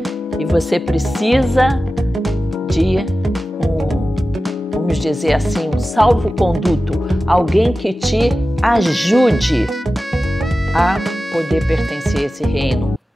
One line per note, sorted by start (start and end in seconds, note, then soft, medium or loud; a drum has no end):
0.00 0.05 G#3 medium
0.00 0.05 C#4 medium
0.00 0.06 E4 medium
0.00 0.06 B4 medium
0.05 0.31 G#3 medium
0.05 0.31 C#4 medium
0.05 0.31 E4 medium
0.05 0.31 B4 medium
0.05 muted clean electric guitar stroke soft
0.05 snare loud
0.05 clap medium
0.05 closed hi-hat medium
0.33 1.36 G#3 medium
0.33 0.45 G#3 medium
0.33 1.36 C#4 medium
0.33 1.36 E4 medium
0.33 0.88 B4 loud
0.33 muted fingered electric bass stroke soft
0.33 closed hi-hat medium
0.50 0.58 E2 medium
0.50 0.57 G#3 medium
0.50 kick medium
0.50 closed hi-hat medium
0.60 muted clean electric guitar stroke soft
0.60 closed hi-hat medium
0.88 1.10 C#2 medium
0.88 1.00 B3 medium
0.88 1.05 A#4 soft
0.88 1.04 F#5 medium
0.88 closed hi-hat medium
1.05 1.13 G#3 medium
1.05 1.15 B4 medium
1.05 1.15 G#5 medium
1.05 closed hi-hat medium
1.15 1.32 A#4 medium
1.15 1.32 F#5 medium
1.15 snare loud
1.15 clap medium
1.15 closed hi-hat medium
1.32 1.41 C#3 loud
1.32 1.40 B3 medium
1.32 1.59 G#4 medium
1.32 1.59 E5 medium
1.32 kick medium
1.43 1.87 F#1 medium
1.43 2.20 F#3 medium
1.43 2.20 C#4 medium
1.43 2.20 E4 medium
1.43 2.21 A#4 medium
1.43 muted clean electric guitar stroke soft
1.43 closed hi-hat medium
1.60 1.68 C#4 medium
1.60 closed hi-hat medium
1.70 kick loud
1.70 closed hi-hat medium
1.88 muted clean electric guitar stroke soft
1.98 2.11 A#1 medium
1.98 2.10 A#3 medium
1.98 kick medium
1.98 closed hi-hat medium
2.15 2.23 G#3 medium
2.15 closed hi-hat soft
2.25 2.48 G#1 loud
2.25 2.51 F#3 medium
2.25 2.38 G#3 medium
2.25 2.51 C#4 medium
2.25 2.52 E4 medium
2.25 2.52 A#4 medium
2.25 snare loud
2.25 clap medium
2.25 closed hi-hat medium
2.53 3.56 F#3 medium
2.53 3.35 C#4 medium
2.53 3.36 E4 medium
2.53 3.35 A#4 loud
2.53 muted clean electric guitar stroke soft
2.53 closed hi-hat medium
2.70 2.78 F#1 medium
2.70 2.78 F#3 medium
2.70 kick medium
2.70 closed hi-hat soft
2.80 2.94 F#1 medium
2.80 kick medium
2.80 closed hi-hat medium
2.98 3.05 A#3 medium
3.08 3.22 F#2 loud
3.08 muted clean electric guitar stroke soft
3.08 closed hi-hat medium
3.25 3.33 G#3 medium
3.25 kick medium
3.25 closed hi-hat soft
3.35 3.52 C#4 medium
3.35 3.52 A#4 medium
3.35 muted clean electric guitar stroke soft
3.35 snare medium
3.35 clap medium
3.35 closed hi-hat medium
3.53 3.63 E4 medium
3.53 3.63 C#5 medium
3.63 3.77 F#1 medium
3.63 3.76 A#3 medium
3.63 3.80 G#4 medium
3.63 3.80 E5 medium
3.63 kick medium
3.63 closed hi-hat medium
3.80 3.89 F#1 medium
3.80 3.88 C#4 medium
3.80 4.07 A#4 medium
3.80 4.07 F#5 medium
3.80 closed hi-hat medium
3.90 4.13 G#1 loud
3.90 4.42 F#3 medium
3.90 4.03 G#3 medium
3.90 4.42 C#4 medium
3.90 4.42 D#4 medium
3.90 4.43 G#4 medium
3.90 kick loud
3.90 closed hi-hat medium
4.18 4.32 G#1 medium
4.18 muted clean electric guitar stroke soft
4.18 kick loud
4.18 closed hi-hat medium
4.35 4.43 F#3 medium
4.35 closed hi-hat medium
4.45 4.71 F#3 medium
4.45 4.72 C#4 medium
4.45 4.72 D#4 medium
4.45 4.72 G#4 medium
4.45 muted clean electric guitar stroke soft
4.45 snare loud
4.45 clap medium
4.45 closed hi-hat medium
4.73 5.76 F#3 medium
4.73 4.86 G#3 medium
4.73 5.56 C#4 medium
4.73 5.56 D#4 medium
4.73 5.56 G#4 loud
4.73 muted fingered electric bass stroke soft
4.73 closed hi-hat medium
4.90 4.99 B1 medium
4.90 4.98 G#3 medium
4.90 kick medium
4.90 closed hi-hat soft
5.00 muted clean electric guitar stroke soft
5.00 closed hi-hat medium
5.28 5.50 G#1 medium
5.28 5.41 B3 medium
5.28 closed hi-hat medium
5.45 5.53 G#3 medium
5.45 closed hi-hat medium
5.55 5.72 A#4 soft
5.55 5.72 F#5 medium
5.55 snare loud
5.55 clap medium
5.55 closed hi-hat medium
5.73 5.81 G#2 loud
5.73 5.80 B3 medium
5.73 5.83 F#4 medium
5.73 5.83 D#5 medium
5.73 kick loud
5.83 6.00 C#5 medium
5.83 muted clean electric guitar stroke soft
5.83 closed hi-hat medium
6.00 6.09 F#1 medium
6.00 6.27 B3 medium
6.00 6.08 C#4 medium
6.00 6.17 G#4 medium
6.00 closed hi-hat medium
6.10 6.24 E1 loud
6.10 6.62 F#3 medium
6.10 6.62 D#4 medium
6.10 6.62 E4 medium
6.10 6.19 F#4 medium
6.10 kick loud
6.10 closed hi-hat medium
6.18 6.66 G#4 medium
6.28 muted clean electric guitar stroke soft
6.38 6.52 G#1 medium
6.38 6.51 B3 medium
6.38 kick loud
6.38 closed hi-hat medium
6.55 6.63 G#3 medium
6.55 closed hi-hat medium
6.65 6.88 F#1 medium
6.65 6.91 F#3 medium
6.65 6.78 G#3 medium
6.65 6.92 D#4 medium
6.65 6.92 E4 medium
6.65 6.92 G#4 medium
6.65 snare loud
6.65 clap medium
6.65 closed hi-hat medium
6.93 7.96 F#3 medium
6.93 7.96 D#4 medium
6.93 7.97 E4 medium
6.93 7.02 G4 medium
6.93 muted clean electric guitar stroke soft
6.93 kick medium
6.93 closed hi-hat medium
7.01 8.00 G#4 loud
7.10 7.19 E1 medium
7.10 7.18 F#3 medium
7.10 kick medium
7.10 closed hi-hat soft
7.21 7.34 E1 medium
7.21 closed hi-hat medium
7.38 7.45 B3 medium
7.48 7.62 E2 loud
7.48 muted clean electric guitar stroke soft
7.48 snare medium
7.48 closed hi-hat medium
7.65 7.73 G#3 medium
7.65 kick medium
7.65 closed hi-hat medium
7.76 muted clean electric guitar stroke soft
7.76 snare soft
7.76 closed hi-hat medium
8.03 8.17 F#1 medium
8.03 8.16 B3 medium
8.03 snare medium
8.03 closed hi-hat medium
8.20 8.29 B1 medium
8.20 8.28 C#4 medium
8.20 snare medium
8.20 closed hi-hat medium
8.31 8.53 C#2 loud
8.31 9.34 G#3 medium
8.31 8.43 C#4 medium
8.31 9.34 C#4 medium
8.31 9.34 E4 medium
8.31 9.34 B4 loud
8.31 kick loud
8.31 closed hi-hat medium
8.58 muted clean electric guitar stroke soft
8.58 kick loud
8.58 closed hi-hat medium
8.75 8.83 B3 medium
8.75 muted fingered electric bass stroke medium
8.75 closed hi-hat soft
8.86 9.38 C#5 loud
8.86 muted clean electric guitar stroke soft
8.86 snare loud
8.86 clap medium
8.86 closed hi-hat medium
9.13 9.26 G#3 medium
9.13 open hi-hat medium
9.30 9.38 G#3 medium
9.30 kick medium
9.30 closed hi-hat soft
9.41 9.63 B1 loud
9.41 9.67 B4 medium
9.41 muted clean electric guitar stroke soft
9.41 closed hi-hat medium
9.68 9.81 B3 medium
9.68 9.82 B4 medium
9.68 closed hi-hat medium
9.86 9.94 B1 medium
9.86 9.93 G#3 medium
9.86 closed hi-hat medium
9.96 10.44 C#5 loud
9.96 snare medium
9.96 clap medium
9.96 closed hi-hat medium
10.13 10.22 C#2 medium
10.13 10.21 B3 medium
10.13 kick loud
10.23 10.37 F#1 medium
10.23 11.27 F#3 medium
10.23 11.27 C#4 medium
10.23 11.27 E4 medium
10.23 11.27 A#4 medium
10.23 muted clean electric guitar stroke soft
10.23 closed hi-hat medium
10.41 10.49 E1 medium
10.41 10.48 C#4 medium
10.41 10.99 E5 loud
10.41 closed hi-hat medium
10.51 10.73 F#1 medium
10.51 kick loud
10.51 closed hi-hat medium
10.68 muted clean electric guitar stroke soft
10.78 10.91 A#3 medium
10.78 kick medium
10.78 closed hi-hat medium
10.96 11.03 G#3 medium
10.96 11.51 C#5 loud
10.96 muted fingered electric bass stroke soft
10.96 closed hi-hat medium
11.06 11.19 G#3 medium
11.06 snare loud
11.06 clap medium
11.06 closed hi-hat medium
11.34 muted clean electric guitar stroke soft
11.34 open hi-hat medium
11.51 11.58 F#3 medium
11.51 12.41 C#5 medium
11.51 kick medium
11.51 closed hi-hat soft
11.61 11.83 A#1 loud
11.61 kick medium
11.61 closed hi-hat medium
11.78 11.86 A#3 medium
11.89 muted clean electric guitar stroke soft
11.89 closed hi-hat medium
12.06 12.14 G#1 medium
12.06 12.14 G#3 medium
12.06 kick loud
12.06 closed hi-hat soft
12.16 muted clean electric guitar stroke soft
12.16 snare loud
12.16 clap medium
12.16 closed hi-hat medium
12.44 12.58 F#1 medium
12.44 12.70 F#3 medium
12.44 12.56 A#3 medium
12.44 12.70 C#4 medium
12.44 12.70 E4 medium
12.44 12.70 A#4 medium
12.44 kick medium
12.44 closed hi-hat medium
12.61 12.69 F#1 medium
12.61 12.68 C#4 medium
12.61 closed hi-hat medium
12.71 12.93 G#1 medium
12.71 12.96 D#3 medium
12.71 12.96 F#3 medium
12.71 12.84 G#3 medium
12.71 12.96 G#3 medium
12.71 12.96 C#4 medium
12.71 12.96 D#4 medium
12.71 12.96 F#4 medium
12.71 12.96 G#4 loud
12.71 kick loud
12.71 closed hi-hat medium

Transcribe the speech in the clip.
E você precisa de um, vamos dizer assim, um salvo-conduto, alguém que te ajude a poder pertencer a esse reino